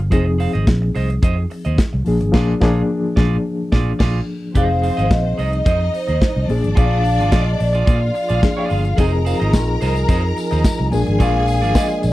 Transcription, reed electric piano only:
0.10 F3 C4 D#4 G#4
2.05 F3 A#3 D4 G#4
2.32 F3 A#3 D4 G#4
2.60 F3 A#3 D4 G#4
4.54 F3 C4 D#4 G#4
6.48 F3 A#3 C#4 G#4
6.56 D4
8.42 F3 A#3 D4 G#4
8.97 F3 C4 D#4 G#4
10.91 F3 A#3 D4 G#4

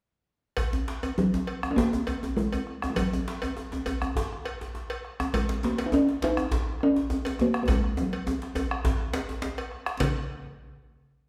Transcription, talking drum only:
1.18 F#3
1.71 C#4
1.76 A#3
2.37 G#3
2.90 G#3
2.96 F#3
5.34 G#3
5.64 A#3
5.86 D#4
5.94 C#4
6.24 D#4
6.83 C#4
7.41 A#3
7.63 A#3
7.71 G#3
8.01 F#3
10.00 C#3

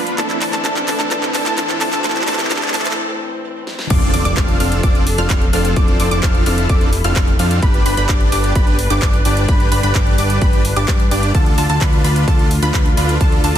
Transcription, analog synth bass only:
3.90 F1
4.14 F1
4.25 F1
4.37 F1
4.60 F1
4.84 F1
5.18 F1
5.30 F1
5.53 F1
5.77 F1
6.00 F1
6.11 F1
6.23 F1
6.46 F1
6.70 F1
7.05 F1
7.16 F1
7.39 F2
7.63 G1
7.86 G1
7.97 G1
8.09 G1
8.32 G1
8.56 G1
8.91 G1
9.02 G1
9.25 G1
9.49 G1
9.72 G1
9.84 G1
9.95 G1
10.18 G1
10.42 G1
10.77 G1
10.88 G2
11.11 G1
11.35 D2
11.58 D2
11.69 D2
11.81 D2
12.04 D2
12.28 D2
12.62 D2
12.74 D2
12.97 D2
13.21 D2
13.44 D2

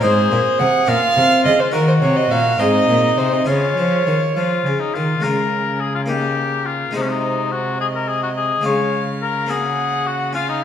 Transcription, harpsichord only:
0.01 G#2 C4 C5
0.32 A#2
0.60 C3
0.86 A#2 C#4 A#4
1.17 C3
1.46 C#3
1.72 D#3 D#4 A#4
2.02 C3
2.32 A#2
2.58 G#2 C4 G#4
2.90 A#2
3.19 C3
3.45 C#3 C#4 G#4
3.78 F3
4.07 D#3
4.37 F3
4.66 C#3
4.96 D#3
5.20 G#3 C#4 F4
5.25 C#3
6.06 A#3 D#4
6.91 G#3 D#4 F#4
6.96 C3
8.61 G#3 F4
8.66 C#3
9.46 A#3 C#4 F#4
10.33 C#4 F4

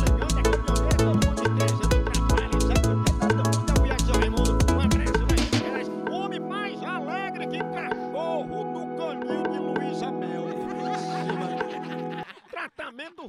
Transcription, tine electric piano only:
0.07 A3 C#4 E4 G#4 B4
0.45 A3 C#4 E4 G#4 B4
0.68 A3 C#4 E4 G#4 B4
0.99 A3 C#4 E4 G#4 B4
1.37 A3 C#4 E4 G#4 C#5
1.60 A3 C#4 E4 G#4 C#5
1.91 A3 C#4 E4 G#4 B4
2.29 A3 C#4 E4 G#4 B4
2.52 A3 C#4 E4 G#4 B4
2.83 A3 C#4 E4 G#4 B4
3.22 A3 C#4 E4 G#4 C#5
3.45 A3 C#4 E4 G#4 C#5
3.76 A3 C#4 E4 G#4 B4
4.14 A3 C#4 E4 G#4 B4
4.37 A3 C#4 E4 G#4 B4
4.68 A3 C#4 E4 G#4 B4
5.06 A3 C#4 E4 G#4 B4
5.60 G#3 D#4 E4 F#4 B4
9.30 G#3 D#4 E4 F#4 B4

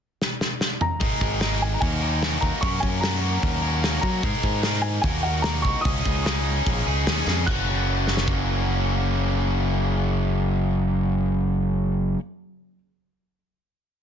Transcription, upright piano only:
0.82 A#5
1.62 G#5
1.74 A#5
1.80 G#5
2.41 A#5
2.61 C#6
2.80 G#5
3.01 A#5
4.01 A#5
4.82 G#5
5.02 G#5
5.23 F#5
5.42 A#5
5.62 C#6
5.81 D#6
7.47 F#6

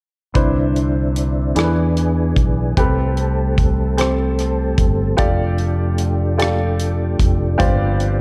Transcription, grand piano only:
0.34 C3 D4 E4 B4 C5
1.55 E3 D4 E4 G#4 A4
1.63 B4
2.77 C3 C4 G4 A4 B4
3.97 C4 G4 A4 C5
5.17 F4 G4 A4 D5
6.37 F4 G4 A4 D5
7.58 G2 F4 G4 C5 D5

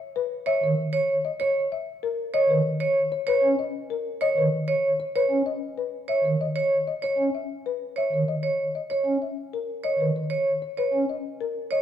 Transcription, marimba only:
0.16 B4
0.47 E5
0.63 C#5
1.25 D#5
1.41 C#5
1.72 E5
2.03 A#4
2.34 D#5
2.50 B4
3.12 C#5
3.28 B4
3.59 D#5
3.90 A#4
4.22 D#5
4.38 B4
5.00 C#5
5.16 B4
5.46 D#5
5.78 B4
6.09 E5
6.25 C#5
6.41 D#5
6.87 D#5
7.04 C#5
7.35 E5
7.66 B4
7.98 E5
8.14 C#5
8.28 D#5
8.75 D#5
8.91 C#5
9.22 E5
9.53 A#4
9.84 D#5
10.00 B4
10.16 C#5
10.62 C#5
10.78 B4
11.09 D#5
11.41 A#4
11.72 D#5

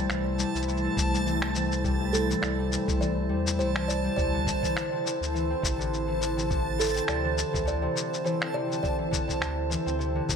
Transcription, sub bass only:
0.10 C2
0.55 C2
0.97 C2
2.42 C2
2.88 C2
3.30 E2
3.59 C2
4.18 D2
5.21 D2
5.63 A1
7.09 D2
7.54 D2
9.41 D2
9.86 D2
10.29 D2

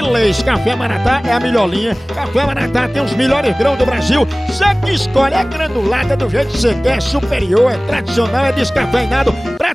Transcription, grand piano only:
0.21 G3 G4 B4
0.55 E3 E4 E5
0.90 G3 G4 B4
1.24 E3 E4 E5
1.41 E3 E4 E5
1.75 G#3 G#4 B4
2.10 G#3 G#4 B4
2.27 G#3 G#4 B4
2.61 E3 E4 E5
2.94 G3 G4 A4
3.29 E3 E4 E5
3.63 G3 G4 A4
3.97 D#3 D#4 D#5
4.14 D#3 D#4 D#5
4.49 F#3 F#4 A#4
4.82 F#3 F#4 G#4
4.99 F#3 F#4 G#4
5.34 F3 F4 F5
5.68 G#3 G#4 C5
6.02 F3 F4 F5
6.37 G#3 G#4 C5
6.71 E3 E4 E5
6.88 E3 E4 E5
7.22 G3 G4 A#4
7.57 G3 G4 A#4
7.74 G3 G4 A#4
8.07 F3 F4 F5
8.42 G#3 G#4 C5
8.76 F3 F4 F5
9.11 G#3 G#4 C5
9.45 F3 F4 F5

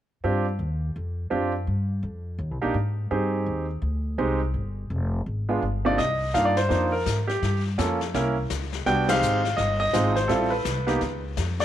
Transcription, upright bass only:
0.24 G2
0.59 D#2
0.96 F2
1.31 F#2
1.67 G2
2.03 F2
2.39 D#2
2.51 C2
2.63 A#1
2.74 G#2
3.11 G2
3.46 D#2
3.82 D2
4.18 C2
4.54 G1
4.90 F1
5.26 G#1
5.62 G1
5.98 C2
6.34 G2
6.70 F2
7.06 G#2
7.42 G2
7.78 F2
8.14 C2
8.50 C#2
8.86 C2
9.21 G#1
9.57 G1
9.93 G#1
10.29 A1
10.65 C2
11.01 C#2
11.37 F2

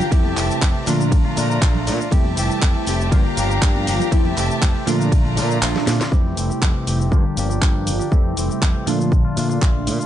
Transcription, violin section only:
Already playing: G4 F5 A#5
0.12 E5 A5
0.87 A3 D5 A#5
2.12 G4 E5 A5
3.12 F5 A#5
4.12 E5 A5
4.87 A3 D5 A#5

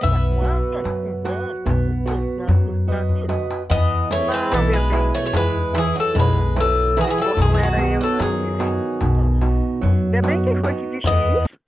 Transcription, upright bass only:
0.03 B1
0.85 F#2
1.66 B1
2.48 F#2
3.70 E2
4.52 B1
5.34 E2
6.15 B1
7.38 B1
8.20 F#2
9.02 B1
9.83 F#2
11.05 E2

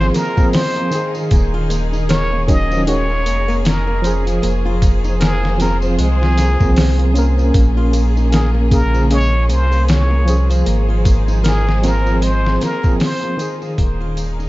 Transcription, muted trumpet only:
Already playing: C5
0.15 A#4
0.54 C5
2.11 C#5
2.50 D#5
2.88 C#5
3.66 A#4
5.23 G#4
5.62 A#4
6.00 G#4
8.35 G#4
8.74 A#4
9.13 C#5
9.52 C5
9.90 C#5
11.46 G#4
11.85 A#4
12.24 C5
12.63 A#4
13.02 C5

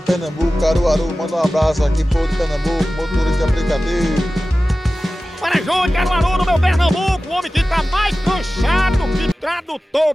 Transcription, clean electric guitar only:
0.40 F#3 C#4 D#4
0.44 B4
1.08 F#3 C#4 D#4 C#5
1.76 F#3 C#4 D#4 B4
3.11 F#3 A#3
3.16 D#4 A#4
3.99 F#3 A#3 D#4 C#5
5.83 F#3 C#4
5.88 D#4 B4
6.72 F#3 C#4 D#4 C#5
8.56 F#3 A#3
8.61 D#4 A#4

